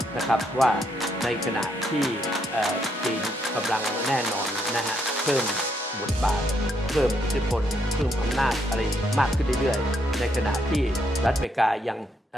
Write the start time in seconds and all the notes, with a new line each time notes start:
Already playing: C#3 E3 F#3 A#3 C#4 E4 F#4, riser
0.00 C#5, kick, closed hi-hat
0.11 C#2 C#4 C#5 E5 G#5 A#5
0.21 clap, closed hi-hat, high woodblock
0.32 D#5
0.41 C#2 C#4 C#5 E5 G#5 A#5, kick, clap, closed hi-hat, high woodblock
0.59 E3 F#3 A#3 C#4, closed hi-hat
0.63 F#4
0.72 C#2 C#4 B4 C#5 E5 G#5 A#5
0.82 kick, closed hi-hat
0.92 C#2 C#4 A#4 C#5 E5 G#5 A#5
1.02 clap, closed hi-hat
1.07 closed hi-hat
1.12 C#2 C#4 C#5 E5 G#5 C#6
1.20 C#2 E3 F#3 A#3 C#4 C#5 E5 G#5 A#5, kick, clap, closed hi-hat
1.24 F#4
1.42 C#2 C#4 C#5 E5 G#5 A#5, closed hi-hat
1.53 A#4
1.63 kick, closed hi-hat
1.73 C#2 C#4 C#5 E5 G#5 A#5
1.83 A#4, clap, closed hi-hat, high woodblock
2.03 C#2 C#4 C#5 E5 G#5, kick, clap, closed hi-hat
2.13 C#5
2.21 E3 F#3 A#3 C#4 F#4, closed hi-hat
2.33 C#2 C#4 C#5 E5 G#5 A#5, clap
2.44 kick, closed hi-hat
2.54 C#2 C#4 C#5 E5 G#5 A#5
2.64 clap, closed hi-hat
2.69 closed hi-hat
2.74 C#2 C#4 C#5 E5 G#5 C#6
2.82 B1 D#3 G#3 B3 C#4 D#4 B4 C#5 D#5 G#5, kick, clap, closed hi-hat
2.86 F#4
3.04 B1 B3 B4 C#5 D#5 G#5, clap, closed hi-hat
3.25 B4, kick, clap, closed hi-hat
3.35 B1 B3 B4 C#5 D#5 G#5
3.45 clap, closed hi-hat, high woodblock
3.55 C#5
3.65 B1 B3 D#5, kick, clap, closed hi-hat, high woodblock
3.83 D#3 G#3 B3 C#4, clap, closed hi-hat
3.87 F#4
3.96 B1 B3 A#4 B4 C#5 D#5 G#5
4.06 kick, clap, closed hi-hat
4.16 B1 B3 A#4 B4 C#5 D#5 G#5
4.26 clap, closed hi-hat
4.31 closed hi-hat
4.36 B1 B3 B4 C#5 D#5 B5
4.44 B1 D#3 G#3 B3 C#4 B4, kick, clap, closed hi-hat
4.48 F#4
4.57 clap
4.66 B1 B3 B4 C#5 D#5 G#5, clap, closed hi-hat
4.77 A#4, clap
4.87 kick, clap, closed hi-hat
4.97 B1 B3 B4 C#5 D#5 G#5, clap
5.07 G#4, clap, closed hi-hat, high woodblock
5.18 clap
5.27 B1 B3 C#5 G#5, kick, clap, closed hi-hat
5.38 G#4, clap
5.46 D#3 G#3 B3 C#4, clap, closed hi-hat
5.50 F#4
5.58 B1 B3 B4 C#5 D#5 G#5, clap
6.08 G#1 G#3 G#4 A#4 B4 D#5 F#5, kick, closed hi-hat, crash, impact
6.29 G#1 G#3 G#4 A#4 B4 F#5, closed hi-hat
6.49 B4, closed hi-hat
6.59 G#1 G#3 G#4 A#4 B4 F#5
6.69 closed hi-hat, high woodblock
6.80 C#5
6.90 G#1 G#3 G#4 A#4 B4 F#5, snare, closed hi-hat, high woodblock
7.10 closed hi-hat
7.20 G#1 G#3 G#4 A#4 B4 F#5
7.30 closed hi-hat
7.40 G#1 G#3 G#4 A#4 B4 F#5
7.51 kick, closed hi-hat
7.61 G#1 G#3 G#4 A#4 B4 G#5
7.71 G#1 G#3 G#4 A#4 B4 F#5, closed hi-hat
7.91 G#1 G#3 G#4 A#4 B4 F#5, closed hi-hat
8.01 A#4, kick
8.12 closed hi-hat
8.22 G#1 G#3 G#4 A#4 B4 F#5
8.32 A#4, snare, closed hi-hat, high woodblock
8.52 G#1 G#3 G#4 A#4 B4 F#5, snare, closed hi-hat
8.62 B4
8.72 closed hi-hat
8.82 G#1 G#3 G#4 A#4 B4 F#5
8.92 closed hi-hat
9.03 G#2 G#3 G#4 A#4 B4 D#5 F#5
9.13 closed hi-hat
9.23 G#1 G#3 G#4 A#4 B4 G#5
9.33 C#2 C#4 C#5, kick, closed hi-hat
9.53 C#2 C#4 G#4 B4 D#5 E5, closed hi-hat
9.73 A#4, closed hi-hat
9.84 C#2 C#4 G#4 B4 D#5 E5
9.94 closed hi-hat, high woodblock
10.04 B4
10.14 C#2 C#4 G#4 D#5 E5, snare, closed hi-hat, high woodblock
10.34 closed hi-hat
10.45 C#2 C#4 G#4 B4 D#5 E5
10.55 closed hi-hat
10.65 C#2 C#4 G#4 B4 D#5 E5
10.75 kick, closed hi-hat
10.85 C#2 C#4 G#4 B4 D#5 E5
10.95 C#2 C#4 G#4 A#4 B4 D#5 E5, closed hi-hat
11.15 C#2 C#4 G#4 B4 D#5 E5, closed hi-hat
11.26 G#4, kick
11.36 closed hi-hat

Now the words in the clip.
นะครับว่าในขณะที่จีนกำลังแน่นอนนะฮะเพิ่มบทบาทเพิ่มอิทธิพลเพิ่มอำนาจอะไรมากขึ้นเรื่อยๆ ในขณะที่สหรัฐอเมริกายัง